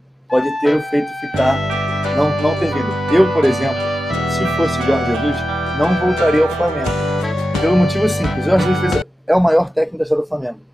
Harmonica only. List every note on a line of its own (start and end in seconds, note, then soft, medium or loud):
0.32 0.64 A5 medium
0.66 0.74 B4 medium
0.66 0.72 E5 medium
0.66 1.40 G5 medium
1.38 2.04 E5 medium
2.05 2.11 G4 medium
2.05 2.12 B4 medium
2.05 2.75 D5 medium
2.73 3.42 B4 medium
3.43 4.13 D5 medium
4.11 4.82 E5 medium
4.81 5.15 F#5 medium
5.16 6.49 G5 medium
6.89 7.20 B4 medium
7.23 7.31 E4 soft
7.23 7.30 A4 soft
7.23 7.54 C#5 medium
7.55 8.21 D5 medium
8.24 8.32 B4 medium
8.24 8.31 E5 medium
8.24 8.57 G5 medium
8.58 8.64 B4 medium
8.58 8.65 D5 medium
8.58 9.02 F#5 medium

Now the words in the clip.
pode ter o feito ficar não, não ter vindo. Eu, por exemplo, se fosse Jorge Jesus, não voltaria ao Flamengo. Pelo motivo simples, o Jorge Jesus fez, é o maior técnico da história do Flamengo.